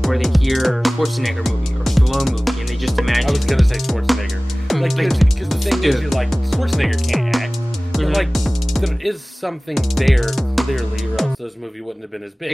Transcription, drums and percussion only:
0.04 closed hi-hat medium
0.24 closed hi-hat medium
0.35 kick loud
0.44 closed hi-hat medium
0.50 closed hi-hat medium
0.55 closed hi-hat medium
0.60 closed hi-hat medium
0.65 closed hi-hat medium
0.85 snare loud
0.85 clap loud
0.85 closed hi-hat medium
1.05 closed hi-hat medium
1.26 closed hi-hat medium
1.46 closed hi-hat medium
1.66 closed hi-hat medium
1.86 open hi-hat medium
1.97 kick loud
2.07 closed hi-hat medium
2.13 closed hi-hat medium
2.20 closed hi-hat medium
2.27 closed hi-hat medium
2.38 closed hi-hat soft
2.47 cross-stick medium
2.47 snare loud
2.47 clap loud
2.47 closed hi-hat medium
2.67 closed hi-hat medium
2.88 closed hi-hat medium
2.98 cross-stick loud
3.08 closed hi-hat soft
3.15 closed hi-hat medium
3.21 closed hi-hat medium
3.28 closed hi-hat medium
3.35 closed hi-hat medium
3.42 closed hi-hat medium
3.48 closed hi-hat medium
3.59 kick loud
3.69 closed hi-hat medium
3.74 closed hi-hat medium
3.79 closed hi-hat medium
3.84 closed hi-hat medium
3.89 closed hi-hat medium
4.09 snare loud
4.09 clap loud
4.09 closed hi-hat medium
4.30 closed hi-hat medium
4.50 closed hi-hat medium
4.70 closed hi-hat medium
4.90 closed hi-hat medium
5.11 closed hi-hat medium
5.21 kick loud
5.31 closed hi-hat medium
5.51 closed hi-hat soft
5.62 closed hi-hat medium
5.71 snare loud
5.71 clap loud
5.71 closed hi-hat medium
5.92 closed hi-hat medium
6.12 closed hi-hat medium
6.32 closed hi-hat medium
6.53 closed hi-hat medium
6.73 closed hi-hat medium
6.93 closed hi-hat medium
6.98 closed hi-hat medium
7.04 closed hi-hat medium
7.09 closed hi-hat medium
7.13 closed hi-hat medium
7.34 snare loud
7.34 clap loud
7.34 closed hi-hat medium
7.54 closed hi-hat medium
7.74 closed hi-hat medium
7.94 closed hi-hat medium
8.15 closed hi-hat medium
8.35 open hi-hat medium
8.55 closed hi-hat medium
8.62 closed hi-hat medium
8.69 closed hi-hat medium
8.76 closed hi-hat medium
8.86 closed hi-hat soft
9.77 closed hi-hat medium
9.84 closed hi-hat medium
9.90 closed hi-hat medium
9.97 closed hi-hat medium
10.08 kick loud
10.17 closed hi-hat soft
10.23 closed hi-hat medium
10.28 closed hi-hat medium
10.33 closed hi-hat medium
10.38 closed hi-hat medium
10.58 snare loud
10.58 clap loud
10.58 closed hi-hat medium
10.78 closed hi-hat medium
10.98 closed hi-hat medium
11.19 closed hi-hat medium

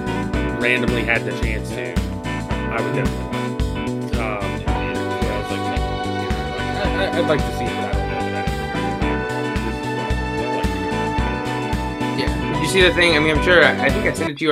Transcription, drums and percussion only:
0.06 open hi-hat medium
0.06 tambourine medium
0.23 closed hi-hat medium
0.33 kick loud
0.33 closed hi-hat medium
0.33 tambourine soft
0.49 closed hi-hat soft
0.61 closed hi-hat medium
0.61 tambourine medium
0.77 closed hi-hat medium
0.88 kick loud
0.88 snare loud
0.88 clap loud
0.88 tambourine medium
1.15 closed hi-hat medium
1.15 tambourine medium
1.31 snare soft
1.31 closed hi-hat medium
1.43 kick loud
1.43 closed hi-hat medium
1.43 tambourine medium
1.59 closed hi-hat soft
1.70 closed hi-hat medium
1.70 tambourine soft
1.85 closed hi-hat soft
1.96 kick loud
1.96 snare loud
1.96 clap medium
1.96 tambourine medium
2.12 closed hi-hat soft
2.24 open hi-hat medium
2.24 tambourine soft
2.40 closed hi-hat medium
2.51 kick loud
2.51 closed hi-hat medium
2.51 tambourine soft
2.78 closed hi-hat medium
2.78 tambourine medium
2.94 closed hi-hat medium
3.05 kick loud
3.05 snare loud
3.05 clap loud
3.05 tambourine medium
3.21 closed hi-hat soft
3.33 open hi-hat medium
3.33 tambourine medium
3.48 closed hi-hat soft
3.60 kick loud
3.60 closed hi-hat medium
3.60 tambourine medium
3.87 closed hi-hat medium
3.87 tambourine soft
4.01 closed hi-hat soft
4.13 kick loud
4.13 snare loud
4.13 clap medium
4.13 tambourine medium
4.40 open hi-hat medium
4.40 tambourine soft
4.57 closed hi-hat medium
4.68 kick loud
4.68 closed hi-hat medium
4.68 tambourine soft
4.95 closed hi-hat medium
4.95 tambourine medium
5.11 closed hi-hat medium
5.22 kick loud
5.22 snare loud
5.22 clap loud
5.22 tambourine loud
5.49 closed hi-hat medium
5.49 tambourine medium
5.64 closed hi-hat soft
5.76 kick loud
5.76 closed hi-hat medium
5.76 tambourine medium
6.03 closed hi-hat medium
6.03 tambourine soft
6.19 closed hi-hat soft
6.30 kick loud
6.30 snare loud
6.30 clap medium
6.30 tambourine medium
6.46 closed hi-hat soft
6.58 open hi-hat medium
6.58 tambourine soft
6.74 closed hi-hat medium
6.85 kick loud
6.85 closed hi-hat medium
6.85 tambourine soft
7.01 closed hi-hat soft
7.13 closed hi-hat medium
7.13 tambourine medium
7.28 closed hi-hat soft
7.39 kick loud
7.39 snare loud
7.39 clap loud
7.39 tambourine medium
7.66 closed hi-hat medium
7.66 tambourine medium
7.81 closed hi-hat medium
7.93 kick loud
7.93 closed hi-hat medium
7.93 tambourine medium
8.20 closed hi-hat medium
8.20 tambourine soft
8.35 closed hi-hat soft
8.47 kick loud
8.47 snare loud
8.47 clap medium
8.47 tambourine loud
8.63 closed hi-hat soft
8.75 open hi-hat medium
8.75 tambourine medium
8.91 closed hi-hat medium
9.02 kick loud
9.02 closed hi-hat medium
9.29 closed hi-hat medium
9.29 tambourine medium
9.44 closed hi-hat soft
9.56 kick loud
9.56 snare loud
9.56 clap medium
9.56 tambourine medium
9.83 closed hi-hat medium
9.83 tambourine medium
9.99 snare soft
9.99 closed hi-hat soft
10.10 kick loud
10.10 closed hi-hat medium
10.10 tambourine medium
10.26 closed hi-hat soft
10.37 closed hi-hat medium
10.37 tambourine soft
10.53 closed hi-hat soft
10.63 kick loud
10.63 snare loud
10.63 clap medium
10.63 tambourine loud
10.80 closed hi-hat soft
10.91 open hi-hat medium
10.91 tambourine medium
11.07 closed hi-hat medium
11.18 kick loud
11.18 closed hi-hat medium
11.34 closed hi-hat soft
11.45 closed hi-hat medium
11.45 tambourine medium
11.62 closed hi-hat medium
11.73 kick loud
11.73 snare loud
11.73 clap medium
11.73 tambourine loud
11.89 closed hi-hat soft
12.00 open hi-hat medium
12.00 tambourine medium
12.16 snare soft
12.16 closed hi-hat soft
12.27 kick loud
12.27 closed hi-hat medium
12.27 tambourine medium
12.53 closed hi-hat medium
12.53 tambourine soft
12.69 closed hi-hat soft
12.80 kick loud
12.80 snare loud
12.80 clap medium
12.80 tambourine medium
12.96 closed hi-hat soft
13.08 open hi-hat medium
13.08 tambourine medium
13.24 closed hi-hat medium
13.35 kick loud
13.35 closed hi-hat medium
13.51 closed hi-hat soft
13.62 closed hi-hat medium
13.62 tambourine medium
13.78 closed hi-hat soft
13.89 kick loud
13.89 snare loud
13.89 clap loud
13.89 tambourine loud
14.05 closed hi-hat medium
14.16 open hi-hat medium
14.16 tambourine medium

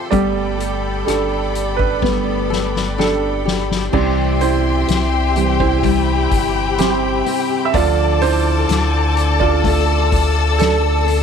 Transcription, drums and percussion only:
0.12 kick medium
0.12 closed hi-hat medium
0.60 closed hi-hat medium
1.08 cross-stick medium
1.08 closed hi-hat medium
1.55 closed hi-hat medium
1.79 kick medium
2.02 kick medium
2.02 snare medium
2.52 snare medium
2.76 snare medium
3.00 snare medium
3.48 snare medium
3.71 snare medium
3.93 kick medium
3.93 crash medium
4.41 hi-hat pedal medium
4.41 open hi-hat medium
4.88 snare loud
4.88 hi-hat pedal medium
4.88 open hi-hat medium
5.36 hi-hat pedal medium
5.36 open hi-hat medium
5.60 kick medium
5.83 kick medium
5.83 hi-hat pedal medium
5.83 open hi-hat medium
6.31 kick medium
6.31 hi-hat pedal medium
6.31 open hi-hat medium
6.78 snare loud
6.78 hi-hat pedal medium
6.78 open hi-hat medium
7.26 hi-hat pedal medium
7.26 open hi-hat medium
7.74 kick medium
7.74 hi-hat pedal medium
7.74 open hi-hat medium
8.21 hi-hat pedal medium
8.21 open hi-hat medium
8.69 snare medium
8.69 hi-hat pedal medium
8.69 open hi-hat medium
9.17 hi-hat pedal medium
9.17 open hi-hat medium
9.41 kick medium
9.64 kick loud
9.64 hi-hat pedal medium
9.64 open hi-hat medium
10.12 kick loud
10.12 hi-hat pedal medium
10.12 open hi-hat medium
10.59 snare loud
10.59 hi-hat pedal medium
10.59 open hi-hat medium
11.07 hi-hat pedal medium
11.07 open hi-hat medium

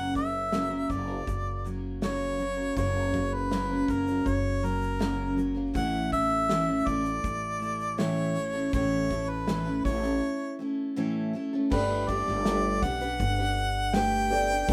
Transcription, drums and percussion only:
0.15 kick medium
0.15 shaker soft
0.52 snare loud
0.52 shaker medium
0.90 kick medium
0.90 shaker medium
1.27 kick medium
1.27 shaker medium
1.66 shaker soft
2.02 snare loud
2.02 shaker medium
2.39 shaker soft
2.77 kick loud
2.77 shaker medium
3.14 kick medium
3.14 shaker soft
3.51 snare medium
3.51 shaker medium
3.88 kick medium
3.88 shaker medium
4.08 shaker medium
4.26 kick medium
4.26 shaker medium
4.64 shaker soft
4.82 shaker soft
5.01 snare loud
5.01 shaker medium
5.38 shaker medium
5.75 kick loud
5.75 shaker medium
6.12 kick medium
6.12 shaker soft
6.50 snare loud
6.50 shaker medium
6.87 kick medium
6.87 shaker medium
7.05 shaker medium
7.24 kick medium
7.24 shaker medium
7.62 shaker soft
7.80 shaker soft
7.99 snare loud
7.99 shaker medium
8.36 shaker soft
8.73 kick loud
8.73 shaker medium
9.10 kick medium
9.10 shaker medium
9.48 snare loud
9.48 shaker medium
9.85 kick medium
9.85 shaker medium
10.04 shaker soft
11.71 kick loud
11.71 crash loud
12.09 kick medium
12.09 shaker soft
12.27 snare soft
12.45 snare loud
12.45 shaker medium
12.83 kick loud
12.83 shaker medium
13.01 shaker medium
13.20 kick medium
13.20 shaker medium
13.57 shaker soft
13.94 snare loud
13.94 shaker medium
14.31 shaker medium
14.50 shaker soft
14.68 kick loud
14.68 shaker medium

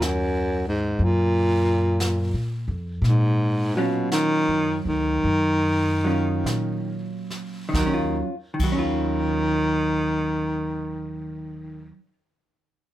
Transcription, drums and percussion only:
0.02 brush sweep soft
0.02 snare soft
0.02 hi-hat pedal medium
0.99 brush sweep soft
2.00 brush sweep soft
2.00 snare soft
2.00 hi-hat pedal soft
3.04 brush sweep soft
3.04 snare soft
4.12 brush sweep soft
4.12 snare soft
4.12 hi-hat pedal soft
5.26 brush sweep soft
6.46 brush sweep soft
6.46 snare soft
6.46 hi-hat pedal medium
7.30 snare soft
7.74 kick medium
7.74 snare medium
8.60 kick medium
8.60 crash medium

